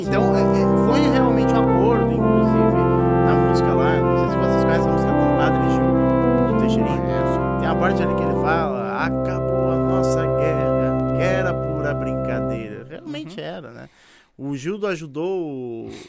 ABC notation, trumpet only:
X:1
M:4/4
L:1/8
Q:1/4=104
K:C
V:1 name="Trumpet"
G E C2 E G A G | F E F G3 A F | E2 G4 E2 | F D E F G F D z |
e8- | e8 |]